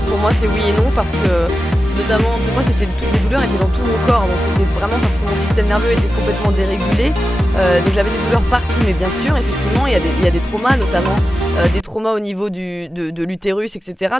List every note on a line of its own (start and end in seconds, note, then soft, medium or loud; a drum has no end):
0.00 1.70 D#3 medium
0.00 1.68 A#3 medium
0.00 1.68 F4 medium
0.00 1.70 G4 medium
0.07 0.40 D#2 loud
0.07 0.40 G3 loud
0.07 0.40 A#3 medium
0.07 0.40 D#4 medium
0.07 0.40 F4 medium
0.07 0.40 G4 loud
0.07 open hi-hat loud
0.19 closed hi-hat soft
0.30 kick loud
0.30 snare loud
0.30 closed hi-hat medium
0.42 0.75 D#2 loud
0.42 0.75 G3 medium
0.42 0.75 A#3 medium
0.42 0.75 D#4 medium
0.42 0.75 F4 medium
0.42 0.75 A#4 loud
0.42 closed hi-hat soft
0.54 open hi-hat loud
0.66 closed hi-hat soft
0.78 1.11 D#2 loud
0.78 0.93 G3 medium
0.78 0.93 A#3 medium
0.78 0.93 D#4 medium
0.78 0.93 F4 medium
0.78 0.93 G4 loud
0.78 kick loud
0.78 closed hi-hat medium
0.90 closed hi-hat soft
1.01 open hi-hat loud
1.13 1.46 D#2 medium
1.13 1.38 G3 medium
1.13 1.38 A#3 medium
1.13 1.38 D#4 medium
1.13 1.38 F4 medium
1.13 1.38 A#4 medium
1.13 snare soft
1.13 closed hi-hat soft
1.25 kick loud
1.25 snare loud
1.25 closed hi-hat medium
1.37 closed hi-hat soft
1.49 1.70 D#2 loud
1.49 1.70 G3 medium
1.49 1.70 A#3 medium
1.49 1.70 D#4 medium
1.49 1.70 F4 medium
1.49 1.69 G4 loud
1.49 1.70 G4 loud
1.49 open hi-hat loud
1.61 closed hi-hat soft
1.72 1.94 C2 loud
1.72 3.59 C3 medium
1.72 1.93 G3 medium
1.72 3.59 G3 medium
1.72 1.93 A#3 medium
1.72 3.59 A#3 medium
1.72 1.93 C4 medium
1.72 1.93 D#4 medium
1.72 3.59 D#4 medium
1.72 1.93 G4 medium
1.72 kick loud
1.72 closed hi-hat medium
1.84 closed hi-hat soft
1.96 2.29 C2 loud
1.96 2.29 G3 loud
1.96 2.29 A#3 medium
1.96 2.29 C4 medium
1.96 2.29 D#4 medium
1.96 2.29 G4 loud
1.96 open hi-hat loud
2.08 closed hi-hat soft
2.19 kick loud
2.19 snare loud
2.19 closed hi-hat medium
2.31 2.64 C2 loud
2.31 2.64 G3 medium
2.31 2.64 A#3 medium
2.31 2.64 C4 medium
2.31 2.64 D#4 medium
2.31 2.64 A#4 loud
2.31 closed hi-hat soft
2.43 open hi-hat loud
2.55 closed hi-hat soft
2.67 3.00 C2 loud
2.67 2.82 G3 medium
2.67 2.82 A#3 medium
2.67 2.82 C4 medium
2.67 2.82 D#4 medium
2.67 2.82 F4 loud
2.67 kick loud
2.67 closed hi-hat medium
2.79 closed hi-hat soft
2.90 open hi-hat loud
3.02 3.35 C2 medium
3.02 3.27 G3 medium
3.02 3.27 A#3 medium
3.02 3.27 C4 medium
3.02 3.27 D#4 medium
3.02 3.27 A#4 medium
3.02 snare soft
3.02 closed hi-hat soft
3.14 kick loud
3.14 snare loud
3.14 closed hi-hat medium
3.26 closed hi-hat soft
3.38 3.59 C2 loud
3.38 3.58 G3 medium
3.38 3.58 A#3 medium
3.38 3.58 C4 medium
3.38 3.58 D#4 medium
3.38 3.58 F4 loud
3.38 open hi-hat loud
3.49 closed hi-hat soft
3.61 3.83 D#2 loud
3.61 5.48 D#3 medium
3.61 3.82 G3 medium
3.61 3.82 A#3 medium
3.61 7.35 A#3 medium
3.61 3.82 D#4 medium
3.61 3.82 F4 medium
3.61 5.48 F4 medium
3.61 3.82 G4 medium
3.61 5.48 G4 medium
3.61 kick loud
3.61 closed hi-hat medium
3.73 closed hi-hat soft
3.85 4.18 D#2 loud
3.85 4.17 G3 loud
3.85 4.17 A#3 medium
3.85 4.17 D#4 medium
3.85 4.17 F4 medium
3.85 4.17 G4 loud
3.85 open hi-hat loud
3.97 closed hi-hat soft
4.08 kick loud
4.08 snare loud
4.08 closed hi-hat medium
4.20 4.53 D#2 loud
4.20 4.53 G3 medium
4.20 4.53 A#3 medium
4.20 4.53 D#4 medium
4.20 4.53 F4 medium
4.20 4.53 A#4 loud
4.20 closed hi-hat soft
4.32 open hi-hat loud
4.44 closed hi-hat soft
4.56 4.89 D#2 loud
4.56 4.71 G3 medium
4.56 4.71 A#3 medium
4.56 4.71 D#4 medium
4.56 4.71 F4 medium
4.56 4.71 G4 loud
4.56 kick loud
4.56 closed hi-hat medium
4.68 closed hi-hat soft
4.79 open hi-hat loud
4.91 5.24 D#2 loud
4.91 5.16 G3 medium
4.91 5.16 A#3 medium
4.91 5.16 D#4 medium
4.91 5.16 F4 medium
4.91 5.16 A#4 medium
4.91 snare soft
4.91 closed hi-hat soft
5.03 kick loud
5.03 snare loud
5.03 closed hi-hat medium
5.15 closed hi-hat soft
5.27 5.48 D#2 loud
5.27 5.47 G3 medium
5.27 5.47 A#3 medium
5.27 5.47 D#4 medium
5.27 5.47 F4 medium
5.27 5.47 G4 loud
5.27 open hi-hat loud
5.38 closed hi-hat soft
5.50 5.72 A#1 loud
5.50 5.71 F3 medium
5.50 5.71 A#3 medium
5.50 5.71 D4 medium
5.50 7.37 D4 medium
5.50 5.71 F4 medium
5.50 9.24 F4 medium
5.50 5.71 A#4 medium
5.50 5.71 A#4 loud
5.50 kick loud
5.50 closed hi-hat medium
5.62 closed hi-hat soft
5.74 6.07 A#1 loud
5.74 6.06 F3 loud
5.74 6.06 A#3 medium
5.74 6.06 D4 medium
5.74 6.06 F4 medium
5.74 6.06 A#4 loud
5.74 open hi-hat loud
5.86 closed hi-hat soft
5.97 kick loud
5.97 snare loud
5.97 closed hi-hat loud
6.09 6.42 A#1 loud
6.09 6.42 F3 medium
6.09 6.42 A#3 medium
6.09 6.42 D4 medium
6.09 6.42 F4 medium
6.09 6.42 C5 loud
6.09 closed hi-hat soft
6.21 open hi-hat loud
6.33 closed hi-hat soft
6.45 6.78 A#1 loud
6.45 6.60 F3 medium
6.45 6.60 A#3 medium
6.45 6.60 D4 medium
6.45 6.60 F4 medium
6.45 6.60 G#4 loud
6.45 kick loud
6.45 closed hi-hat medium
6.57 closed hi-hat soft
6.68 open hi-hat loud
6.80 7.13 A#1 loud
6.80 7.05 F3 medium
6.80 7.05 A#3 medium
6.80 7.05 D4 medium
6.80 7.05 F4 medium
6.80 7.05 C5 medium
6.80 7.05 C5 loud
6.80 closed hi-hat soft
6.92 kick loud
6.92 snare loud
6.92 closed hi-hat medium
7.04 closed hi-hat soft
7.16 7.37 A#1 medium
7.16 7.36 F3 medium
7.16 7.36 A#3 medium
7.16 7.36 D4 medium
7.16 7.36 F4 medium
7.16 7.36 G#4 loud
7.16 open hi-hat loud
7.27 closed hi-hat soft
7.39 7.60 D#2 loud
7.39 9.26 D#3 medium
7.39 7.60 G3 medium
7.39 7.60 A#3 medium
7.39 11.80 A#3 medium
7.39 7.60 D#4 medium
7.39 7.60 F4 medium
7.39 7.60 G4 loud
7.39 7.60 G4 medium
7.39 9.26 G4 medium
7.39 kick loud
7.39 closed hi-hat medium
7.51 closed hi-hat soft
7.63 7.96 D#2 loud
7.63 7.95 G3 loud
7.63 7.95 A#3 medium
7.63 7.95 D#4 medium
7.63 7.95 F4 medium
7.63 7.95 G4 loud
7.63 open hi-hat loud
7.75 closed hi-hat soft
7.86 kick loud
7.86 snare loud
7.86 closed hi-hat loud
7.98 8.31 D#2 loud
7.98 8.31 G3 medium
7.98 8.31 A#3 medium
7.98 8.31 D#4 medium
7.98 8.31 F4 medium
7.98 8.31 A#4 loud
7.98 closed hi-hat soft
8.10 open hi-hat loud
8.22 closed hi-hat soft
8.34 8.67 D#2 loud
8.34 8.49 G3 medium
8.34 8.49 A#3 medium
8.34 8.49 D#4 medium
8.34 8.49 F4 medium
8.34 8.49 G4 loud
8.34 kick loud
8.34 closed hi-hat loud
8.46 closed hi-hat soft
8.57 open hi-hat loud
8.69 9.02 D#2 loud
8.69 8.94 G3 medium
8.69 8.94 A#3 medium
8.69 8.94 D#4 medium
8.69 8.94 F4 medium
8.69 8.94 A#4 medium
8.69 snare soft
8.69 closed hi-hat soft
8.81 kick loud
8.81 snare loud
8.81 closed hi-hat loud
8.93 closed hi-hat soft
9.05 9.26 D#2 loud
9.05 9.25 G3 medium
9.05 9.25 A#3 medium
9.05 9.25 D#4 medium
9.05 9.25 F4 medium
9.05 9.25 G4 loud
9.05 open hi-hat loud
9.16 closed hi-hat soft
9.28 9.49 C2 loud
9.28 11.15 C3 medium
9.28 9.49 G3 medium
9.28 11.15 G3 medium
9.28 9.49 A#3 medium
9.28 9.49 C4 medium
9.28 9.49 D#4 medium
9.28 11.15 D#4 medium
9.28 9.49 G4 medium
9.28 kick loud
9.28 closed hi-hat loud
9.40 closed hi-hat soft
9.52 9.85 C2 loud
9.52 9.84 G3 loud
9.52 9.84 A#3 medium
9.52 9.84 C4 medium
9.52 9.84 D#4 medium
9.52 9.84 G4 loud
9.52 open hi-hat loud
9.64 closed hi-hat soft
9.75 kick loud
9.75 snare loud
9.75 closed hi-hat loud
9.87 10.20 C2 loud
9.87 10.20 G3 loud
9.87 10.20 A#3 medium
9.87 10.20 C4 medium
9.87 10.20 D#4 medium
9.87 10.20 A#4 loud
9.87 closed hi-hat soft
9.99 open hi-hat loud
10.11 closed hi-hat soft
10.23 10.36 C2 loud
10.23 10.38 G3 medium
10.23 10.38 A#3 medium
10.23 10.38 C4 medium
10.23 10.38 D#4 medium
10.23 10.38 F4 loud
10.23 kick loud
10.23 closed hi-hat loud
10.35 closed hi-hat soft
10.46 open hi-hat loud
10.58 snare soft
10.58 closed hi-hat soft
10.70 kick loud
10.70 snare loud
10.70 closed hi-hat loud
10.82 11.15 C2 loud
10.82 11.14 G3 loud
10.82 11.14 A#3 medium
10.82 11.14 C4 medium
10.82 11.14 D#4 medium
10.82 11.14 A#4 loud
10.82 closed hi-hat soft
10.82 high woodblock medium
10.94 open hi-hat loud
11.05 closed hi-hat soft
11.05 high woodblock medium
11.17 11.38 D#2 loud
11.17 11.80 D#3 medium
11.17 11.38 G3 medium
11.17 11.38 A#3 medium
11.17 11.38 D#4 medium
11.17 11.38 F4 medium
11.17 11.80 F4 medium
11.17 11.38 G4 medium
11.17 11.38 G4 loud
11.17 11.80 G4 medium
11.17 kick loud
11.17 closed hi-hat loud
11.17 crash medium
11.29 closed hi-hat soft
11.41 11.74 D#2 loud
11.41 11.73 G3 loud
11.41 11.73 A#3 medium
11.41 11.73 D#4 medium
11.41 11.73 F4 medium
11.41 11.73 G4 loud
11.41 open hi-hat loud
11.53 closed hi-hat soft
11.64 kick loud
11.64 snare loud
11.64 closed hi-hat loud
11.76 11.80 D#2 loud
11.76 11.80 G3 medium
11.76 11.80 A#3 medium
11.76 11.80 D#4 medium
11.76 11.80 F4 medium
11.76 11.80 A#4 loud
11.76 closed hi-hat soft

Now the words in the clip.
Pour moi, c'est oui et non parce que Notamment, pour moi, c'était les douleurs étaient dans tout mon corps, donc c'était vraiment parce que mon système nerveux était complètement dérégulé. Euh, donc j'avais des douleurs partout, mais bien sûr, effectivement, il y a des, il y a des traumas, notamment euh, des traumas au niveau du, de, de l'utérus, etc.